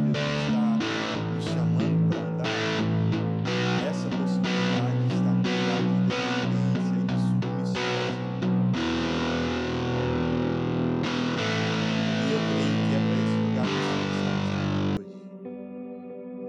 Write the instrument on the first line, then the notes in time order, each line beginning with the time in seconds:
distorted electric guitar
Already playing: D3 A3
0.14 D3 A3 D4
0.48 D3 A3
0.80 A2 E3 A3
1.15 A2 E3
1.46 A2 E3
1.80 A2 E3
2.12 A2 E3
2.44 A2 E3 A3
2.79 A2 E3
3.12 A2 E3
3.45 B2 F#3 B3
3.79 B2 F#3
4.11 B2 F#3
4.44 B2 F#3 B3
4.77 B2 F#3
5.11 B2 F#3
5.44 B2 F#3 B3
5.78 B2 F#3
6.10 B2 F#3 B3
6.44 B2 F#3
6.75 B2 F#3
7.09 B2 F#3
7.42 B2 F#3
7.75 B2 F#3 B3
8.09 B2 F#3
8.42 B2 F#3
8.74 E2 B2 E3
11.04 E2 B2 E3
11.37 A2 E3 A3
13.64 G2 D3 G3